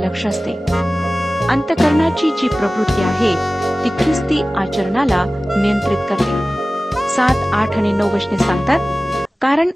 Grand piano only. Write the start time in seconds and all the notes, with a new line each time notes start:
Already playing: G#4 C5 C#5 F5
0.29 G#4 C5 C#5 D#5
0.65 G#4 C5 C#5 F5
1.02 G#4 C5 C#5 F5
1.40 G#4 C5 C#5 G#5
1.75 G#4 C5 C#5 F5
2.12 G#4 C5 C#5 F5
2.49 G#4 C5 C#5 G#5
2.86 G#4 A#4 C#5 F5
3.23 G#4 A#4 C#5 F5
3.60 G#4 A#4 C#5 F5
3.96 G#4 A#4 C#5 F5
4.34 G#4 A#4 C#5 G#5
4.70 G#4 A#4 C#5 F5
5.08 G#4 A#4 C#5 F5
5.45 G#4 A#4 C#5 D#5
5.82 G#4 A#4 C#5 F5
6.19 G#4 A#4 C#5 G#5
6.56 G#4 A#4 C#5 F5
6.91 G#4 A#4 C#5 F5
7.28 G#4 A#4 C#5 F5
7.65 G#4 A#4 C#5 D#5
8.02 G#4 A#4 C#5 F5
8.39 G#4 A#4 C#5 F5
8.75 G#4 A#4 C#5 F5
9.12 G#4 A#4 C#5 F5